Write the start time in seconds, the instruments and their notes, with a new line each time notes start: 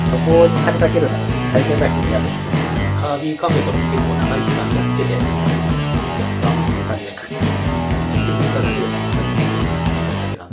Already playing: picked electric bass E1, overdriven electric guitar E2
0.06 kick, open hi-hat
0.30 picked electric bass A1, overdriven electric guitar A2, kick
0.55 snare, open hi-hat
0.79 picked electric bass A1, overdriven electric guitar A2, kick
1.05 open hi-hat
1.29 picked electric bass B1, overdriven electric guitar B2, kick
1.43 snare
1.52 picked electric bass A1, overdriven electric guitar A2, snare, open hi-hat
1.68 snare
1.78 picked electric bass E1, overdriven electric guitar E2, kick
2.03 picked electric bass E1, overdriven electric guitar E2, kick, open hi-hat
2.27 picked electric bass G1, overdriven electric guitar G2
2.50 picked electric bass E1, overdriven electric guitar E2, snare, open hi-hat
2.75 picked electric bass G1, overdriven electric guitar G2, kick
3.02 open hi-hat
3.48 picked electric bass G1, overdriven electric guitar G2, snare, open hi-hat
3.63 snare
3.73 picked electric bass E1, overdriven electric guitar E2, kick
3.98 kick, open hi-hat
4.22 picked electric bass A1, overdriven electric guitar A2, kick
4.47 snare, open hi-hat
4.71 picked electric bass B1, overdriven electric guitar B2, kick
4.97 open hi-hat
5.20 picked electric bass E1, overdriven electric guitar E2, kick
5.35 snare
5.45 snare, open hi-hat
5.58 snare
5.68 picked electric bass D2, overdriven electric guitar D3, kick
5.93 picked electric bass E1, overdriven electric guitar E2, kick, open hi-hat
6.18 picked electric bass G1, overdriven electric guitar G2
6.42 picked electric bass E1, overdriven electric guitar E2, snare, open hi-hat
6.67 picked electric bass G1, overdriven electric guitar G2, kick
6.93 open hi-hat
7.31 snare
7.40 picked electric bass G1, overdriven electric guitar G2, snare, open hi-hat
7.56 snare
7.64 picked electric bass E1, overdriven electric guitar E2, kick
7.91 kick, open hi-hat
8.14 picked electric bass A1, overdriven electric guitar A2, kick
8.39 snare, open hi-hat
8.63 picked electric bass A1, overdriven electric guitar A2, kick
8.88 open hi-hat
9.12 picked electric bass B1, overdriven electric guitar B2, kick
9.35 picked electric bass A1, overdriven electric guitar A2, snare, open hi-hat
9.50 snare
9.60 picked electric bass E1, overdriven electric guitar E2, kick
9.86 picked electric bass E1, overdriven electric guitar E2, kick, open hi-hat
10.10 picked electric bass G1, overdriven electric guitar G2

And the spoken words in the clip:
そこに金かけるなら体験台数増やせ。ってうそう。カービィカフェとかも結構長い期間やってて、やっとあのクオリティだし。確か 1日2日だけで済ませるのにそんなにコストはかけらん。